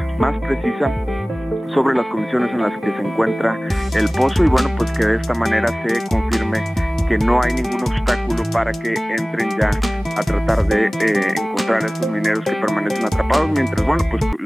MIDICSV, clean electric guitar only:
0, 0, Header, 1, 2, 480
1, 0, Start_track
1, 0, Key_signature, 0, "major"
1, 0, Tempo, 437956
1, 219, Time_signature, 4, 2, 24, 8
1, 15703, End_track
2, 0, Start_track
2, 0, Title_t, "Clean electric guitar"
2, 0, Program_c, 0, 27
2, 0, Note_on_c, 0, 52, 59
2, 0, Note_on_c, 0, 64, 78
2, 189, Note_off_c, 0, 64, 0
2, 193, Note_off_c, 0, 52, 0
2, 223, Note_on_c, 0, 69, 96
2, 232, Note_on_c, 0, 57, 76
2, 403, Note_off_c, 0, 69, 0
2, 408, Note_off_c, 0, 57, 0
2, 464, Note_on_c, 0, 64, 84
2, 473, Note_on_c, 0, 52, 59
2, 644, Note_off_c, 0, 64, 0
2, 649, Note_off_c, 0, 52, 0
2, 698, Note_on_c, 0, 67, 89
2, 707, Note_on_c, 0, 55, 67
2, 880, Note_off_c, 0, 67, 0
2, 885, Note_off_c, 0, 55, 0
2, 936, Note_on_c, 0, 69, 73
2, 945, Note_on_c, 0, 57, 64
2, 1119, Note_off_c, 0, 69, 0
2, 1124, Note_off_c, 0, 57, 0
2, 1183, Note_on_c, 0, 67, 86
2, 1192, Note_on_c, 0, 55, 68
2, 1363, Note_off_c, 0, 67, 0
2, 1368, Note_off_c, 0, 55, 0
2, 1420, Note_on_c, 0, 64, 77
2, 1429, Note_on_c, 0, 52, 55
2, 2096, Note_off_c, 0, 64, 0
2, 2101, Note_off_c, 0, 52, 0
2, 2140, Note_on_c, 0, 69, 101
2, 2149, Note_on_c, 0, 57, 80
2, 2321, Note_off_c, 0, 69, 0
2, 2327, Note_off_c, 0, 57, 0
2, 2379, Note_on_c, 0, 64, 73
2, 2388, Note_on_c, 0, 52, 56
2, 2560, Note_off_c, 0, 64, 0
2, 2566, Note_off_c, 0, 52, 0
2, 2623, Note_on_c, 0, 67, 84
2, 2632, Note_on_c, 0, 55, 64
2, 2803, Note_off_c, 0, 67, 0
2, 2809, Note_off_c, 0, 55, 0
2, 2857, Note_on_c, 0, 69, 77
2, 2866, Note_on_c, 0, 57, 57
2, 3039, Note_off_c, 0, 69, 0
2, 3044, Note_off_c, 0, 57, 0
2, 3099, Note_on_c, 0, 67, 82
2, 3107, Note_on_c, 0, 55, 65
2, 3280, Note_off_c, 0, 67, 0
2, 3286, Note_off_c, 0, 55, 0
2, 3338, Note_on_c, 0, 64, 78
2, 3347, Note_on_c, 0, 52, 58
2, 3520, Note_off_c, 0, 64, 0
2, 3525, Note_off_c, 0, 52, 0
2, 3579, Note_on_c, 0, 64, 77
2, 3588, Note_on_c, 0, 52, 62
2, 4030, Note_off_c, 0, 64, 0
2, 4035, Note_off_c, 0, 52, 0
2, 4060, Note_on_c, 0, 67, 96
2, 4069, Note_on_c, 0, 55, 84
2, 4241, Note_off_c, 0, 67, 0
2, 4247, Note_off_c, 0, 55, 0
2, 4300, Note_on_c, 0, 64, 86
2, 4309, Note_on_c, 0, 52, 64
2, 4481, Note_off_c, 0, 64, 0
2, 4486, Note_off_c, 0, 52, 0
2, 4540, Note_on_c, 0, 67, 88
2, 4549, Note_on_c, 0, 55, 66
2, 4721, Note_off_c, 0, 67, 0
2, 4726, Note_off_c, 0, 55, 0
2, 4780, Note_on_c, 0, 69, 72
2, 4789, Note_on_c, 0, 57, 62
2, 4961, Note_off_c, 0, 69, 0
2, 4966, Note_off_c, 0, 57, 0
2, 5022, Note_on_c, 0, 67, 80
2, 5031, Note_on_c, 0, 55, 67
2, 5202, Note_off_c, 0, 67, 0
2, 5208, Note_off_c, 0, 55, 0
2, 5258, Note_on_c, 0, 64, 86
2, 5266, Note_on_c, 0, 52, 65
2, 5935, Note_off_c, 0, 64, 0
2, 5940, Note_off_c, 0, 52, 0
2, 5981, Note_on_c, 0, 67, 108
2, 5990, Note_on_c, 0, 55, 81
2, 6162, Note_off_c, 0, 67, 0
2, 6167, Note_off_c, 0, 55, 0
2, 6216, Note_on_c, 0, 64, 79
2, 6225, Note_on_c, 0, 52, 54
2, 6398, Note_off_c, 0, 64, 0
2, 6404, Note_off_c, 0, 52, 0
2, 6462, Note_on_c, 0, 67, 87
2, 6470, Note_on_c, 0, 55, 61
2, 6642, Note_off_c, 0, 67, 0
2, 6647, Note_off_c, 0, 55, 0
2, 6701, Note_on_c, 0, 69, 82
2, 6709, Note_on_c, 0, 57, 67
2, 6881, Note_off_c, 0, 69, 0
2, 6887, Note_off_c, 0, 57, 0
2, 6939, Note_on_c, 0, 67, 88
2, 6948, Note_on_c, 0, 55, 68
2, 7121, Note_off_c, 0, 67, 0
2, 7126, Note_off_c, 0, 55, 0
2, 7181, Note_on_c, 0, 64, 78
2, 7190, Note_on_c, 0, 52, 60
2, 7362, Note_off_c, 0, 64, 0
2, 7367, Note_off_c, 0, 52, 0
2, 7416, Note_on_c, 0, 64, 85
2, 7425, Note_on_c, 0, 52, 64
2, 7869, Note_off_c, 0, 64, 0
2, 7873, Note_off_c, 0, 52, 0
2, 7902, Note_on_c, 0, 69, 103
2, 7910, Note_on_c, 0, 57, 78
2, 8082, Note_off_c, 0, 69, 0
2, 8087, Note_off_c, 0, 57, 0
2, 8143, Note_on_c, 0, 64, 88
2, 8152, Note_on_c, 0, 52, 63
2, 8323, Note_off_c, 0, 64, 0
2, 8329, Note_off_c, 0, 52, 0
2, 8378, Note_on_c, 0, 67, 92
2, 8387, Note_on_c, 0, 55, 65
2, 8560, Note_off_c, 0, 67, 0
2, 8566, Note_off_c, 0, 55, 0
2, 8617, Note_on_c, 0, 69, 75
2, 8626, Note_on_c, 0, 57, 66
2, 8799, Note_off_c, 0, 69, 0
2, 8804, Note_off_c, 0, 57, 0
2, 8864, Note_on_c, 0, 67, 86
2, 8873, Note_on_c, 0, 55, 73
2, 9043, Note_off_c, 0, 67, 0
2, 9049, Note_off_c, 0, 55, 0
2, 9101, Note_on_c, 0, 64, 80
2, 9110, Note_on_c, 0, 52, 58
2, 9777, Note_off_c, 0, 64, 0
2, 9781, Note_off_c, 0, 52, 0
2, 9820, Note_on_c, 0, 69, 105
2, 9829, Note_on_c, 0, 57, 83
2, 10001, Note_off_c, 0, 69, 0
2, 10007, Note_off_c, 0, 57, 0
2, 10060, Note_on_c, 0, 64, 76
2, 10068, Note_on_c, 0, 52, 58
2, 10241, Note_off_c, 0, 64, 0
2, 10246, Note_off_c, 0, 52, 0
2, 10302, Note_on_c, 0, 67, 86
2, 10311, Note_on_c, 0, 55, 64
2, 10482, Note_off_c, 0, 67, 0
2, 10488, Note_off_c, 0, 55, 0
2, 10535, Note_on_c, 0, 69, 81
2, 10544, Note_on_c, 0, 57, 58
2, 10718, Note_off_c, 0, 69, 0
2, 10723, Note_off_c, 0, 57, 0
2, 10777, Note_on_c, 0, 67, 84
2, 10787, Note_on_c, 0, 55, 65
2, 10959, Note_off_c, 0, 67, 0
2, 10965, Note_off_c, 0, 55, 0
2, 11018, Note_on_c, 0, 64, 81
2, 11026, Note_on_c, 0, 52, 62
2, 11200, Note_off_c, 0, 64, 0
2, 11205, Note_off_c, 0, 52, 0
2, 11259, Note_on_c, 0, 64, 78
2, 11267, Note_on_c, 0, 52, 62
2, 11710, Note_off_c, 0, 64, 0
2, 11714, Note_off_c, 0, 52, 0
2, 11740, Note_on_c, 0, 67, 93
2, 11749, Note_on_c, 0, 55, 84
2, 11921, Note_off_c, 0, 67, 0
2, 11927, Note_off_c, 0, 55, 0
2, 11980, Note_on_c, 0, 64, 87
2, 11988, Note_on_c, 0, 52, 66
2, 12161, Note_off_c, 0, 64, 0
2, 12166, Note_off_c, 0, 52, 0
2, 12220, Note_on_c, 0, 67, 87
2, 12229, Note_on_c, 0, 55, 67
2, 12401, Note_off_c, 0, 67, 0
2, 12406, Note_off_c, 0, 55, 0
2, 12460, Note_on_c, 0, 69, 72
2, 12468, Note_on_c, 0, 57, 60
2, 12641, Note_off_c, 0, 69, 0
2, 12646, Note_off_c, 0, 57, 0
2, 12702, Note_on_c, 0, 67, 80
2, 12711, Note_on_c, 0, 55, 66
2, 12882, Note_off_c, 0, 67, 0
2, 12888, Note_off_c, 0, 55, 0
2, 12938, Note_on_c, 0, 64, 86
2, 12947, Note_on_c, 0, 52, 63
2, 13615, Note_off_c, 0, 64, 0
2, 13620, Note_off_c, 0, 52, 0
2, 13662, Note_on_c, 0, 67, 105
2, 13670, Note_on_c, 0, 55, 81
2, 13842, Note_off_c, 0, 67, 0
2, 13847, Note_off_c, 0, 55, 0
2, 13897, Note_on_c, 0, 64, 82
2, 13905, Note_on_c, 0, 52, 56
2, 14079, Note_off_c, 0, 64, 0
2, 14084, Note_off_c, 0, 52, 0
2, 14142, Note_on_c, 0, 67, 87
2, 14151, Note_on_c, 0, 55, 62
2, 14322, Note_off_c, 0, 67, 0
2, 14328, Note_off_c, 0, 55, 0
2, 14380, Note_on_c, 0, 69, 78
2, 14389, Note_on_c, 0, 57, 66
2, 14561, Note_off_c, 0, 69, 0
2, 14566, Note_off_c, 0, 57, 0
2, 14620, Note_on_c, 0, 67, 90
2, 14629, Note_on_c, 0, 55, 68
2, 14801, Note_off_c, 0, 67, 0
2, 14807, Note_off_c, 0, 55, 0
2, 14863, Note_on_c, 0, 64, 77
2, 14872, Note_on_c, 0, 52, 60
2, 15043, Note_off_c, 0, 64, 0
2, 15048, Note_off_c, 0, 52, 0
2, 15097, Note_on_c, 0, 64, 84
2, 15106, Note_on_c, 0, 52, 62
2, 15549, Note_off_c, 0, 64, 0
2, 15554, Note_off_c, 0, 52, 0
2, 15583, Note_on_c, 0, 69, 98
2, 15591, Note_on_c, 0, 57, 77
2, 15703, Note_off_c, 0, 57, 0
2, 15703, Note_off_c, 0, 69, 0
2, 15703, End_track
0, 0, End_of_file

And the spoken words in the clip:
más precisa sobre las condiciones en las que se encuentra el pozo y bueno, pues que de esta manera se confirme que no hay ningún obstáculo para que entren ya a tratar de eh, encontrar a estos mineros que permanecen atrapados, mientras, bueno, pues